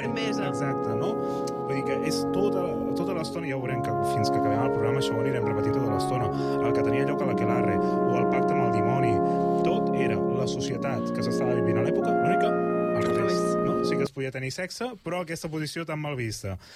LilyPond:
<<
  \new Staff \with { instrumentName = "Cornet" } { \time 4/4 \key cis \mixolydian \tempo 4 = 68 gis'2.~ gis'8 r8 | eis'4 ais'4 gis'8 fis'8 eis'4 | eis'2.~ eis'8 r8 | \key bes \minor des''4. f''8 ees''2 | }
  \new Staff \with { instrumentName = "French horn section" } { \time 4/4 \key cis \mixolydian cis'2 cis'2 | cis'2 cis'4 cis'4 | dis'2 cis'2 | \key bes \minor r8 des'4 des'4 des'4 des'8 | }
  \new Staff \with { instrumentName = "Euphonium" } { \clef bass \time 4/4 \key cis \mixolydian b2 ais4. r8 | gis2 gis4 gis4 | gis2 gis2 | \key bes \minor r8 aes4 aes4 aes4 aes8 | }
  \new Staff \with { instrumentName = "Euphonium" } { \clef bass \time 4/4 \key cis \mixolydian cis2 cis4. r8 | cis2 cis4 cis4 | fis2 eis2 | \key bes \minor r8 f4 f4 f4 f8 | }
  \new Staff \with { instrumentName = "Tuba" } { \clef bass \time 4/4 \key cis \mixolydian eis,,2 fis,,4. r8 | cis,1 | bis,,2 cis,2 | \key bes \minor bes,,4 bes,,4 bes,,4 bes,,4 | }
>>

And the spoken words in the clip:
permesa. Exacte, no? Vull dir que és tota, tota l'estona, ja veurem que fins que acabem el programa això ho anirem repetint tota l'estona, el que tenia lloc a l'aquelarre o el pacte amb el dimoni, tot era la societat que s'estava vivint a l'època, l'única al Al revés, revés. no? Sí que es podia tenir sexe, però aquesta posició tan mal vista.